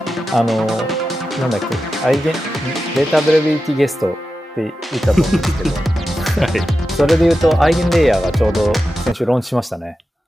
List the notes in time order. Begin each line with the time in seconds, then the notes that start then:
Already playing: F3 C4 F4 C5 F5, riser
0.06 F3 F4, snare, closed hi-hat
0.17 F3, closed hi-hat, high bongo
0.27 G3 G4, open hi-hat
0.38 closed hi-hat, high bongo
0.48 snare, closed hi-hat
0.58 E3, closed hi-hat
0.69 F3, open hi-hat, high bongo
0.79 G#3 C4, closed hi-hat
0.89 F3, snare, closed hi-hat, high bongo
1.00 F4, closed hi-hat
1.10 F3, open hi-hat, high bongo
1.20 F3, closed hi-hat
1.31 snare, closed hi-hat
1.41 E3, closed hi-hat, high bongo
1.51 open hi-hat
1.62 F4, closed hi-hat, high bongo
1.72 F3 E4, kick, snare, closed hi-hat
1.82 F3, closed hi-hat, high bongo
1.93 G3 F4, snare, open hi-hat
2.03 closed hi-hat
2.13 kick, snare, closed hi-hat, high bongo
2.24 E3, closed hi-hat
2.34 F3, snare, open hi-hat, high bongo
2.44 G#3 A#3, closed hi-hat
2.55 F3, kick, snare, closed hi-hat, high bongo
2.65 F4, closed hi-hat
2.75 F3, snare, open hi-hat
2.86 F3, closed hi-hat, high bongo
2.96 kick, snare, closed hi-hat
3.07 E3, closed hi-hat, high bongo
3.17 snare, open hi-hat
3.27 F4, closed hi-hat, high bongo
4.82 snare
4.93 snare
5.03 F3 C4, kick, closed hi-hat, crash, impact
5.13 F1 F3, closed hi-hat, high bongo
5.24 F1 G3 C#4, open hi-hat
5.34 F1, closed hi-hat
5.44 kick, clap, closed hi-hat, high bongo
5.55 F1 E3, closed hi-hat
5.65 F1 F3, open hi-hat, high bongo
5.75 F1 G3 G#3, closed hi-hat
5.86 F3, kick, closed hi-hat
5.96 F1 F4, closed hi-hat, high bongo
6.07 F1 F3, open hi-hat
6.17 F1 F3, closed hi-hat, high bongo
6.27 kick, clap, closed hi-hat
6.38 F2 E3, closed hi-hat
6.48 F2, open hi-hat, high bongo
6.58 F2 F4, closed hi-hat
6.69 F3 F4, kick, closed hi-hat, high bongo
6.79 F1 F3, closed hi-hat
6.89 F1 G3 G4, open hi-hat
7.00 F1, closed hi-hat, high bongo
7.10 kick, clap, closed hi-hat
7.20 F1 E3, closed hi-hat, high bongo
7.31 F1 F3, open hi-hat
7.41 F1 G#3 C4, closed hi-hat
7.51 F3, kick, closed hi-hat, high bongo
7.62 C2 F4, closed hi-hat
7.72 C2 F3, open hi-hat, high bongo
7.82 C2 F3, closed hi-hat
7.93 kick, clap, closed hi-hat
8.03 F1 E3, closed hi-hat, high bongo
8.13 F1, open hi-hat
8.24 F1 F4, closed hi-hat, high bongo
8.34 F3 E4, kick, closed hi-hat
8.44 F1 F3, closed hi-hat
8.55 F1 G3 F4, open hi-hat, high bongo
8.65 F1, closed hi-hat
8.75 kick, clap, closed hi-hat, high bongo
8.86 F1 E3, closed hi-hat
8.96 F1 F3, open hi-hat
9.07 F1 G#3 A#3, closed hi-hat, high bongo